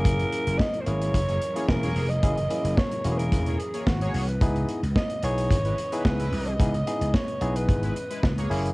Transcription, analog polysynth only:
1.28 A#3 G#4 C#5
1.55 A#3 G#4 C#5
1.83 A#3 G#4 C#5
3.47 A#3 G#4 C#5
3.74 A#3 G#4 C#5
4.01 A#3 G#4 C#5
5.64 G#3 E4 B4
5.91 G#3 E4 B4
6.19 G#3 E4 B4
7.83 G#3 E4 B4
8.10 G#3 E4 B4
8.38 A#3 G#4 C#5

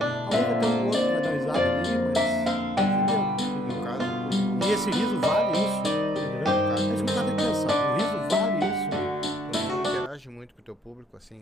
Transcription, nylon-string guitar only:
Already playing: D3 A3 D4 E4
0.01 B2
0.31 A#2 D3 A#3 C4 F4
0.62 A#3
0.93 D3 C4
1.24 F4
1.55 F2 C4
1.85 A#3
2.16 D3
2.46 C4
2.77 B2 D3 G3 B3 F4
3.08 G3
3.38 D3 B3
3.69 F4
3.99 B2 B3
4.30 G3
4.61 D3
4.92 B3
5.22 C3
5.54 G3
5.84 D#3 D#4
6.15 G4
6.45 G2 D#4
6.77 G3
7.07 D#3
7.38 D#4
7.69 D3
8.00 D4
8.30 G3 G4
8.62 G4
8.92 D3 A3 D4 F#4
9.23 D4
9.53 A3 E4
9.70 F#4
9.85 F#4

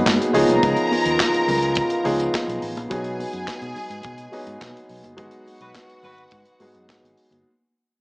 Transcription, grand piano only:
Already playing: F#3 G#3 A#3 B3 D#4 G#4
0.33 F3 B3 C#4 D#4 G#4
2.04 F3 B3 C#4 D#4 G#4
2.90 F#3 B3 C#4 D#4 G#4
4.32 F#3 B3 C#4 D#4 G#4
5.17 F#3 G#3 B3 D#4 G#4
6.60 F#3 G#3 B3 D#4 G#4

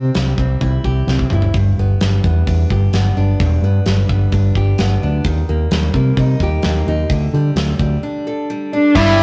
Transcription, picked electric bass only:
0.16 C2
0.38 C2
0.61 C2
0.85 C2
1.07 C2
1.31 G1
1.55 G1
1.78 G1
2.02 G1
2.24 E2
2.48 E2
2.70 G1
2.93 G1
3.17 G1
3.40 E1
3.62 G2
3.86 G1
4.10 G1
4.33 G1
4.55 G1
4.80 G1
5.03 D2
5.25 D#2
5.49 D#2
5.72 D#2
5.94 C3
6.17 C3
6.40 D#2
6.65 D#2
6.87 D#2
7.10 D2
7.34 D3
7.56 D2
7.80 D2
8.95 G1

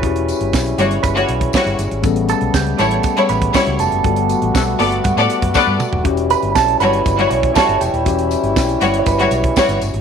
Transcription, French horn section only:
Already playing: C#3 G3 C#4 E4
2.03 G3 A3 B3
4.04 A3 F#4
6.05 E3 G3 C#4 E4

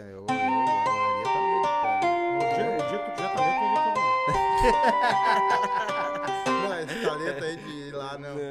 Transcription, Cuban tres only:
0.28 C4
0.67 D#4
0.86 C5
1.25 G4
1.64 D4
2.02 F4
2.40 A#4
2.79 D4
3.18 G4
3.37 C4
3.76 D#4
3.95 C5
4.34 G4
4.73 D4
5.11 G4
5.50 B4
5.89 D4
6.27 G4
6.46 C4 G4 A#4

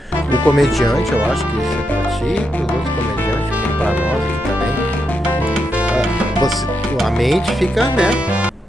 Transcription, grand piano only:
0.12 F3 F4
0.28 C4 C5
0.61 E3 E4
0.93 A3 A4
1.25 F3 F4
1.56 A3 A4
1.89 D4 D5
2.05 F4 F5
2.21 A#3 A#4
2.53 F3 F4
2.69 F3 F4
2.84 C4 C5
3.16 E3 E4
3.49 A3 A4
3.81 F3 F4
4.13 A3 A4
4.45 D4 D5
4.60 F4 F5
4.76 A#3 A#4
5.08 F3 F4
5.24 F3 F4 F5
5.41 A3 A4 C5
5.72 A3 A4 C5
6.05 F3 F4 F5
6.20 A3 A4 C5
6.36 F3 F4 F5
6.68 B3 B4 D5
6.99 F3 F4 F5
7.31 F3 F4 F5
7.48 B3 B4 D5
7.79 E3 E4 E5
7.96 G3 G4 B4
8.28 G3 G4 B4

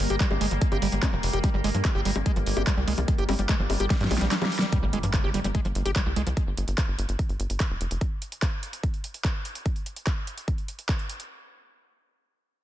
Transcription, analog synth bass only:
0.10 G1
0.31 G1
0.41 G1
0.51 G1
0.72 G1
0.82 G1
0.92 G1
1.13 F1
1.23 F1
1.33 F1
1.54 G1
1.64 G1
1.75 G2
1.95 G1
2.05 G1
2.16 G1
2.36 G1
2.46 G1
2.57 G1
2.77 C2
2.88 C2
2.98 C2
3.18 G1
3.29 G1
3.39 G1
3.60 G1
3.70 G1
3.80 G1
4.01 G2
4.11 A#1
4.21 A#1
4.83 G1
4.93 G1
5.03 G2
5.24 G1
5.34 G1
5.44 G1
5.65 G1
5.75 G1
5.86 G1
6.06 C2
6.16 C2
6.27 C2
6.47 G1
6.57 G1
6.68 G1
6.88 G1
6.99 G1
7.09 G1
7.29 G1
7.40 G1
7.50 G1
7.70 F1
7.81 F1
7.91 F1

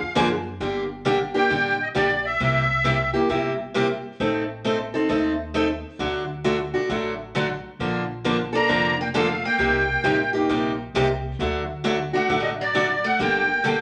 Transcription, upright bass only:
0.01 muted upright bass stroke
0.16 F#2
0.60 G1
1.50 A1
1.95 A#1
2.40 C2
3.30 G1
4.20 A1
5.09 D#2
5.99 D2
6.89 A1
7.79 A#1
8.69 F1
9.59 C2
10.04 A1
10.50 A#1
10.94 C2
11.39 D2
12.29 A1
13.19 G1

